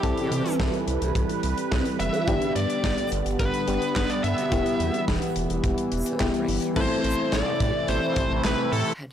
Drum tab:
CC |----------------|----------------|----------------|x---------------|
HH |xxxx-xxxxxxx-xxx|xxxx-xxxxxxx-xxx|xxxx-xxxxxxx-xox|--x-x-x-x-x-x-o-|
CP |----------------|------------x---|------------x---|------------x---|
SD |----o-------o---|----o-------o---|----o-------o---|----o-------o---|
BD |o---o---o---o---|o---o---o---o---|o---o---o---o---|o-----o---o-----|